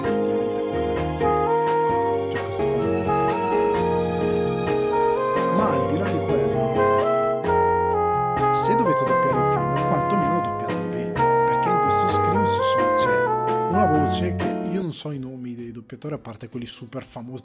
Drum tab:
HH |xxxxxxxx|xxxxxxxx|xxxxxxxx|xxxxxxxx|
SD |r---r--r|--r---r-|r---r--r|--r---r-|
BD |o--oo--o|o--oo--o|o--oo--o|o--oo--o|

HH |xxxxxxxx|xxxxxxxx|xxxxxxxx|xxxxxxxx|
SD |r---r--r|--r---r-|r---r--r|--r---r-|
BD |o--oo--o|o--oo--o|o--oo--o|o--oo--o|